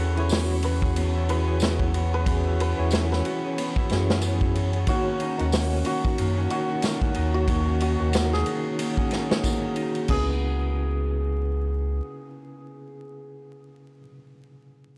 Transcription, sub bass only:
Already playing: E2
2.79 E2
3.90 F#2
5.40 D#2
6.19 F#2
7.17 D#2
8.00 D#2
10.09 C#2

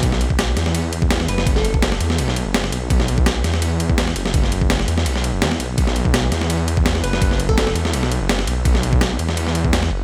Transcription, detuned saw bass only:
0.03 B1
0.57 E2
1.29 F#1
2.01 E2
2.19 B1
2.46 F#1
2.72 B1
2.90 B1
3.44 E2
4.16 F#1
4.88 E2
5.06 B1
5.33 F#1
5.42 E2
5.60 B1
5.78 B1
6.32 E2
7.03 F#1
7.75 E2
7.93 B1
8.21 F#1
8.47 B1
8.65 B1
9.19 E2
9.91 F#1

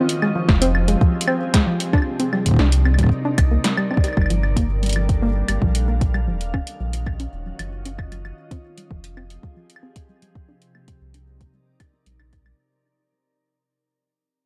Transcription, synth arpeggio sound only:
0.22 G#3
0.35 F3
0.62 C4
0.88 G#3
1.01 F3
1.28 C4
1.54 G#3
1.67 F3
1.93 D4
2.20 C4
2.33 G3
2.59 D4
2.85 C4
2.99 G3
3.25 D4
3.51 A#3
3.65 G3
3.78 G3
3.91 C4
4.04 G4
4.17 G3
4.30 F3
4.57 A#3
4.83 G3
4.96 F3
5.22 A#3
5.49 G3
5.62 F3
5.88 A#3
6.14 G3
6.28 F3
6.54 C#4
6.80 F#3
6.94 F3
7.20 C#4
7.46 F#3
7.59 F3
7.85 C#4
8.12 F#3
8.25 F3
8.51 C4
8.78 G3
8.91 F3
9.17 C4
9.43 G3
9.57 F3
9.83 C4
10.09 G3
10.22 G3
10.49 D4
10.75 A#3
10.88 G3
11.14 D4
11.41 A#3
11.54 G3
11.80 G4
11.93 C4
12.07 G3
12.20 D4
12.33 D#4
12.46 G3

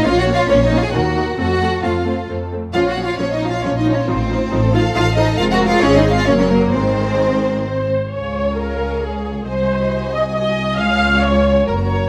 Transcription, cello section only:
0.05 F4
0.21 F#4
0.35 F4
0.50 C#4
0.65 D#4
0.79 F4 G#4
0.94 F#4
1.39 F#4
1.84 F4
2.74 F4
2.90 F#4
3.05 F4
3.19 C#4
3.35 D#4
3.50 F4
3.64 C#4
3.80 D#4
3.94 C#4
4.09 C4
4.74 F4
4.96 F4
5.17 D#4
5.39 F4
5.54 F#4
5.69 F4
5.83 C#4
5.98 D#4
6.13 F4
6.28 C#4
6.39 C#4
6.50 A#3
6.73 C4
8.13 C#2
9.48 C2
10.79 C#2
11.68 F#2

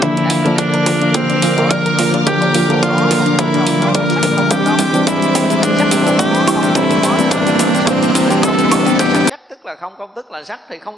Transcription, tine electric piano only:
0.02 D3 F3 A#3 D4
0.45 D3 F3 A#3 D4
2.26 D3 F3 A#3 D4
2.68 D3 F3 A#3 D4
4.51 E3 G3 C4 D4
4.93 E3 G3 C4 D4
5.63 E3 G3 C4 D4
6.05 E3 G3 C4 D4
6.75 E3 G3 C4 D4
7.18 E3 G3 C4 D4
7.87 E3 G3 C4 D4
8.30 E3 G3 C4 D4
8.99 E3 G3 C4 D4

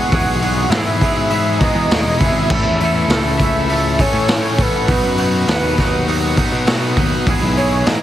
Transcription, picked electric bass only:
0.12 E2
0.24 B1
0.70 G#2
0.85 G#2
1.75 E3
1.88 D#2
2.03 E1
2.20 F#1
2.33 G#1
2.49 A1
2.63 E2
3.08 C#2
3.24 C#2
4.13 A2
4.58 A1
4.88 B1
5.03 F#2
5.47 D#2
5.63 D#2
6.52 B2
6.96 D#2
7.27 E2
7.41 B1
7.87 G#2

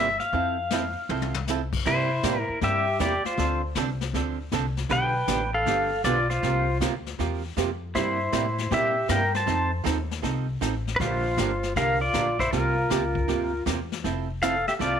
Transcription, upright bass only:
Already playing: G1
0.33 F2
1.09 C2
1.85 C3
2.23 A2
2.49 muted upright bass stroke
2.62 G2
2.99 E2
3.24 muted upright bass stroke
3.38 D2
3.75 C2
4.13 D2
4.52 C2
4.90 B1
5.28 A1
5.66 G1
6.04 B1
6.43 C2
6.81 D2
7.19 E2
7.57 F2
7.95 G2
8.32 A2
8.71 A#2
9.09 G2
9.47 F2
9.85 D#2
10.23 C2
10.62 A1
11.00 A#1
11.37 G1
11.76 C2
12.14 A#1
12.52 C2
12.90 C#2
13.28 D2
13.66 E2
14.04 F1
14.80 C2

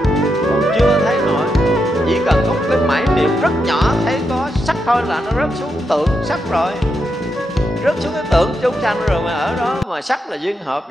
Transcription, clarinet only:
0.00 G4
0.06 D4
0.25 G4
0.41 G4
0.62 B4
0.72 C#5
0.81 B4
0.99 A4
1.17 G4
1.35 F#4
1.55 E4
1.72 F#4
1.92 A4
2.01 G4
2.23 A4
2.32 A4
2.51 G4
2.59 A4
2.68 A4
2.87 A4
3.03 C#4
3.22 E4
3.43 E4
3.61 G4
3.74 G4
3.82 E4

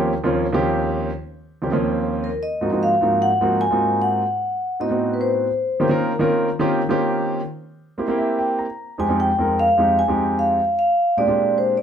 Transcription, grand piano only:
Already playing: D#2 F3 A#3 C4 C#4 G4
0.24 D#2 F3 A#3 C4 C#4 F4
0.53 D#2 F3 A#3 C4 C#4 G4
1.62 D#2 F3 A#3 C4 C#4 G4
1.72 D#2 F3 A#3 C4 C#4 F4
2.61 G#2 F3 A#3 C4 D#4 F#4
2.71 G#2 F3 A#3 C4 D#4 F#4
3.01 G#2 F3 A#3 C4 D#4 F#4
3.41 G#2 F3 A#3 C4 D#4 F#4
3.70 G#2 A#3 C4 D#4 F4 F#4
4.80 A2 B3 C4 D#4 F#4
4.90 A2 B3 C4 D#4 F#4
5.80 D#3 A#3 C4 C#4 F4 G4
5.89 D#3 A#3 C4 C#4 F4 A#4
6.19 D#3 A#3 C4 C#4 F4 A#4
6.59 D#3 A#3 C4 C#4 F4 G4
6.89 D#3 A#3 C4 C#4 F4 G4
7.98 A#3 C4 E4 G4 C5
8.08 A#3 C4 E4 G4
8.18 E5
8.39 G5
8.59 A#5
8.98 F2 G#3 C4 D#4 G4
9.08 F2 G#3 C4 D#4 G4
9.38 F2 G#3 C4 D#4 A#4
9.77 F2 G#3 C4 D#4 G4
10.08 F2 G#3 C4 D#4 G4
11.17 A#2 G#3 C4 D4 F4 G4
11.27 A#2 G#3 C4 D4 F4 G4

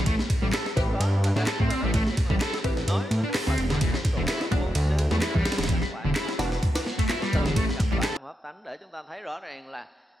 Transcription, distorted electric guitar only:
0.06 A3
0.43 G3
0.53 A4
0.77 G4
1.37 D4
1.47 A4
1.59 C4
1.83 G3
1.94 A3
2.30 G3
2.41 A4
2.65 G4
3.24 D4
3.35 A4
3.47 C4
3.70 D3
3.82 E3
4.17 D3
4.28 E4
4.52 D4
5.11 A3
5.22 E4
5.35 G3
5.58 D3
5.69 E3
6.05 D3
6.16 E4
6.39 D4
6.99 A3
7.10 E4
7.22 G3
7.45 D3
7.56 A3
7.92 G3
8.03 A4

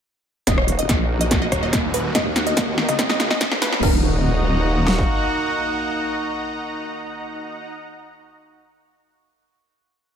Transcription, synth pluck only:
0.47 D#5
0.79 D#5
1.21 D#5
1.42 D#5
1.63 D#5
1.94 B4
2.15 D#5
2.47 D#5
2.89 D#5
3.10 D#5
3.31 D#5
3.62 B4
3.83 A#4

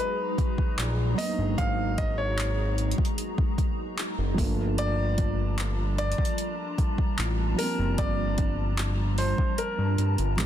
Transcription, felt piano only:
Already playing: F#3 G#3 B3 D#4
1.14 F#3 A#3
1.20 B3 D4
1.29 D#4
4.34 F3 A3
4.40 A#3 D4
7.54 F3 G3
7.60 A#3 C4
10.36 F3 G3 A#3
10.41 D4

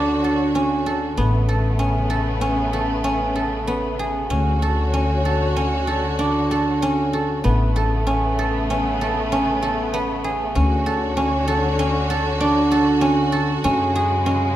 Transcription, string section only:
Already playing: D3 F#4 C#5
1.18 C#3 A3 B3
4.30 D3 F#4 C#5
7.46 C#3 A3 B3
10.56 D3 F#4 C#5
13.65 C#3 G#3

